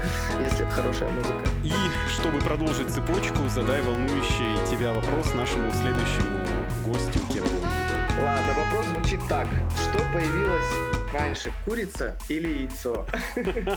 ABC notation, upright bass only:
X:1
M:4/4
L:1/8
Q:"Swing" 1/4=127
K:Elyd
V:1 name="Upright bass" clef=bass
E,,,2 G,,,2 A,,,2 F,,,2 | E,,,2 B,,,2 A,,,2 G,,,2 | F,,,2 G,,,2 A,,,2 E,,,2 | F,,,2 G,,,2 A,,,2 F,,,2 |
E,,,2 F,,,2 G,,,2 B,,, F,,, | E,,,2 C,,2 B,,,2 G,,, E,,, |]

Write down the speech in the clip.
если это хорошая музыка. И, чтобы продолжить цепочку, задай волнующий тебя вопрос нашему следующему гостю, кем бы он ни был. Ладно, вопрос звучит так. Что появилось раньше, курица или яйцо?